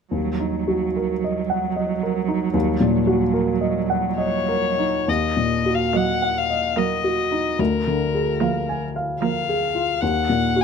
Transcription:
0.11 2.50 D#2 soft
0.11 4.83 F#3 soft
0.40 0.85 D#4 soft
0.68 1.13 F#4 soft
0.97 1.40 A#4 soft
1.24 1.67 D#5 soft
1.50 1.92 F#5 soft
1.76 2.18 D#5 soft
2.03 2.44 A#4 soft
2.28 2.70 D#4 soft
2.54 5.03 D#2 soft
2.80 3.23 A#2 soft
3.07 3.50 F#4 soft
3.34 3.78 A#4 soft
3.61 4.06 D#5 soft
3.90 4.36 F#5 soft
4.18 5.10 C#5 medium
4.18 4.66 D#5 soft
4.49 4.97 A#4 soft
4.79 5.08 D#4 soft
5.08 7.55 D#2 soft
5.08 5.76 D#5 soft
5.37 5.82 A#2 soft
5.66 6.11 F#4 soft
5.75 5.98 F5 soft
5.93 6.57 F#3 soft
5.93 6.56 A#3 soft
5.93 6.38 D#5 soft
5.93 6.39 F#5 soft
6.22 6.66 F#5 soft
6.38 6.80 F5 soft
6.50 6.94 D#5 soft
6.76 7.39 F#3 soft
6.76 7.38 A#3 soft
6.76 7.21 A#4 soft
6.76 7.61 D#5 soft
7.04 7.48 F#4 soft
7.32 7.59 D#4 soft
7.59 9.98 D2 soft
7.59 8.82 A#4 soft
7.87 8.31 D3 soft
8.15 8.58 G#4 soft
8.40 9.02 F3 soft
8.40 9.02 A#3 soft
8.40 8.85 F5 soft
8.69 9.12 G#5 soft
8.96 9.38 F5 soft
9.20 9.81 F3 soft
9.20 9.82 A#3 soft
9.20 9.65 A#4 soft
9.20 10.03 F5 soft
9.49 9.91 G#4 soft
9.75 10.02 F4 soft
10.01 10.63 D#2 soft
10.01 10.63 F#5 soft
10.29 10.63 A#2 soft
10.56 10.63 F#4 soft

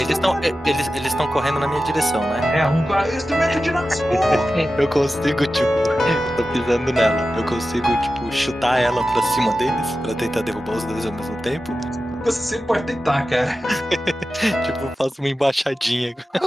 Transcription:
0.00 2.42 E1 medium
0.00 2.39 E2 medium
0.00 0.17 E3 soft
0.00 0.22 B3 soft
0.00 0.22 G#4 medium
0.00 2.47 B4 medium
0.00 0.65 E5 medium
0.22 0.62 B3 soft
0.22 0.62 G#4 soft
0.65 1.09 B2 medium
0.65 1.05 G#5 medium
1.05 1.21 A5 medium
1.11 1.52 B3 soft
1.11 1.52 G#4 medium
1.20 1.33 B5 medium
1.32 1.43 C#6 medium
1.42 1.51 D#6 medium
1.50 1.59 C#6 medium
1.55 1.96 E3 soft
1.55 1.96 B3 soft
1.55 1.97 G#4 medium
1.55 1.67 A5 medium
1.66 1.77 B5 medium
1.76 1.88 A5 medium
1.87 1.99 G#5 medium
1.99 2.40 B3 soft
1.99 2.41 G#4 soft
1.99 2.22 F#5 medium
2.22 2.44 D#5 medium
2.39 2.86 E1 medium
2.39 2.84 E2 medium
2.39 3.30 E5 loud
2.88 3.29 C#4 soft
2.88 3.29 A4 soft
3.31 3.74 E3 soft
3.31 3.74 C#4 medium
3.31 3.74 A4 medium
3.31 4.00 E5 loud
3.78 4.19 C#4 soft
3.78 4.19 A4 medium
3.99 4.22 C#5 medium
4.22 4.67 A2 medium
4.22 5.56 D#5 loud
4.68 5.09 C#4 soft
4.68 5.09 A4 medium
5.14 5.53 E3 soft
5.14 5.53 C#4 soft
5.14 5.53 A4 medium
5.55 5.97 C#4 medium
5.55 5.76 A4 medium
5.55 5.78 C#5 loud
5.77 6.00 A4 medium
5.98 6.46 E1 medium
5.98 6.45 E2 medium
5.98 6.95 B4 loud
6.49 6.92 B3 soft
6.49 6.92 G#4 soft
6.96 7.38 E3 medium
6.96 7.38 B3 medium
6.96 7.38 G#4 medium
6.96 7.85 E5 loud
7.41 7.81 B3 soft
7.41 7.81 G#4 medium
7.84 8.28 C#2 medium
7.84 8.75 G#5 loud
8.30 8.72 C#4 soft
8.30 8.72 G#4 medium
8.76 9.21 B1 medium
8.76 8.83 A5 medium
8.85 8.92 B5 medium
8.92 9.00 A5 medium
9.00 9.08 B5 medium
9.08 9.16 A5 medium
9.17 9.25 B5 medium
9.22 9.66 C#4 soft
9.22 9.66 B4 soft
9.22 9.33 A5 medium
9.31 9.41 B5 medium
9.40 9.69 A5 medium
9.67 10.16 E1 medium
9.67 10.17 E2 medium
9.67 13.16 G#5 medium
10.18 10.64 B3 soft
10.18 10.65 B4 soft
10.68 11.16 E3 soft
10.68 11.15 B3 soft
10.68 11.16 B4 soft
11.20 11.67 B3 soft
11.20 11.66 B4 soft
11.69 12.18 B2 soft
12.21 12.65 B3 soft
12.21 12.65 B4 soft
12.69 13.13 E3 soft
12.69 13.14 B3 soft
12.69 13.14 B4 soft
13.18 13.61 B3 soft
13.18 13.62 B4 soft
13.63 14.50 E2 soft
13.63 14.50 E3 soft
13.63 14.51 B3 soft
13.63 14.31 B4 medium
14.30 14.53 D#5 medium
14.51 14.94 E2 soft
14.51 14.94 E3 soft
14.51 14.94 B3 soft
14.51 14.94 B4 soft
14.51 14.94 E5 medium

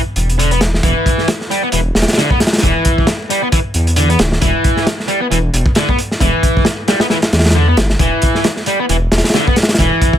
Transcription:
0.16 0.80 E1 medium
0.16 closed hi-hat medium
0.29 closed hi-hat soft
0.39 0.50 D3 medium
0.39 closed hi-hat medium
0.51 0.60 B3 medium
0.51 closed hi-hat soft
0.61 snare loud
0.61 closed hi-hat medium
0.74 snare medium
0.83 0.94 E1 loud
0.83 1.27 E3 loud
0.83 kick loud
0.83 closed hi-hat medium
1.06 kick medium
1.06 closed hi-hat medium
1.18 snare soft
1.28 snare loud
1.28 closed hi-hat medium
1.41 snare soft
1.51 1.61 G3 medium
1.51 closed hi-hat medium
1.63 1.68 B3 loud
1.72 1.92 E1 medium
1.72 1.79 E3 medium
1.72 closed hi-hat medium
1.95 2.06 E1 loud
1.95 snare medium
1.95 closed hi-hat medium
2.02 snare medium
2.02 closed hi-hat medium
2.08 snare medium
2.08 closed hi-hat medium
2.13 snare medium
2.13 closed hi-hat medium
2.18 2.29 D3 medium
2.18 snare loud
2.18 closed hi-hat medium
2.30 2.39 B3 medium
2.30 kick loud
2.40 snare medium
2.40 closed hi-hat medium
2.47 snare medium
2.47 closed hi-hat medium
2.53 snare loud
2.53 closed hi-hat medium
2.58 snare medium
2.58 closed hi-hat medium
2.63 2.73 E1 loud
2.63 3.07 E3 loud
2.63 kick loud
2.63 closed hi-hat medium
2.85 kick medium
2.85 closed hi-hat medium
2.98 kick medium
3.07 snare loud
3.07 closed hi-hat medium
3.30 3.40 G3 medium
3.30 closed hi-hat medium
3.42 3.47 B3 loud
3.52 3.59 E3 medium
3.52 kick loud
3.52 closed hi-hat medium
3.74 4.16 E2 loud
3.74 closed hi-hat medium
3.87 closed hi-hat soft
3.96 4.08 D3 medium
3.96 closed hi-hat medium
4.10 4.18 B3 medium
4.10 closed hi-hat soft
4.19 4.38 D1 medium
4.19 snare loud
4.19 closed hi-hat medium
4.32 snare medium
4.42 4.52 E1 loud
4.42 4.86 E3 loud
4.42 kick loud
4.42 closed hi-hat medium
4.64 kick loud
4.64 closed hi-hat medium
4.77 snare soft
4.87 snare loud
4.87 closed hi-hat medium
5.00 snare soft
5.08 5.20 G3 medium
5.08 closed hi-hat medium
5.22 5.26 B3 loud
5.31 5.50 E1 medium
5.31 5.38 E3 medium
5.31 closed hi-hat medium
5.53 5.64 E1 loud
5.53 closed hi-hat medium
5.66 kick loud
5.75 5.88 D3 medium
5.75 snare loud
5.75 closed hi-hat loud
5.89 5.97 B3 medium
5.89 kick medium
5.99 closed hi-hat medium
6.11 snare soft
6.20 6.31 E1 loud
6.20 6.65 E3 loud
6.20 kick loud
6.20 closed hi-hat medium
6.43 kick medium
6.43 closed hi-hat medium
6.57 kick medium
6.65 snare loud
6.65 closed hi-hat medium
6.88 6.99 G3 medium
6.88 snare loud
6.88 closed hi-hat medium
7.00 7.06 B3 medium
7.00 snare loud
7.00 closed hi-hat medium
7.10 7.17 E3 medium
7.10 snare loud
7.10 closed hi-hat medium
7.22 snare loud
7.22 closed hi-hat medium
7.33 7.74 E2 loud
7.33 snare medium
7.33 closed hi-hat medium
7.39 snare medium
7.39 closed hi-hat medium
7.44 snare loud
7.44 closed hi-hat medium
7.50 snare medium
7.50 closed hi-hat medium
7.55 7.67 D3 medium
7.68 7.76 B3 medium
7.77 7.96 G1 loud
7.77 snare loud
7.77 closed hi-hat medium
7.90 snare medium
7.99 8.10 E1 loud
7.99 8.44 E3 loud
7.99 kick loud
7.99 closed hi-hat medium
8.22 kick loud
8.22 closed hi-hat medium
8.35 snare soft
8.44 snare loud
8.44 closed hi-hat medium
8.56 snare soft
8.66 8.78 G3 medium
8.66 closed hi-hat medium
8.80 8.85 B3 loud
8.89 9.08 E1 medium
8.89 8.96 E3 medium
8.89 closed hi-hat medium
9.12 9.22 E1 loud
9.12 snare medium
9.12 closed hi-hat medium
9.18 snare medium
9.18 closed hi-hat medium
9.24 snare loud
9.24 closed hi-hat medium
9.29 snare medium
9.29 closed hi-hat medium
9.34 9.46 D3 medium
9.34 snare loud
9.34 closed hi-hat medium
9.47 9.55 B3 medium
9.47 kick medium
9.56 snare medium
9.56 closed hi-hat medium
9.62 snare medium
9.62 closed hi-hat medium
9.69 snare medium
9.69 closed hi-hat medium
9.74 snare medium
9.74 closed hi-hat medium
9.79 9.89 E1 loud
9.79 10.18 E3 loud
9.79 kick loud
9.79 closed hi-hat medium
10.02 kick medium
10.02 closed hi-hat medium
10.13 kick medium

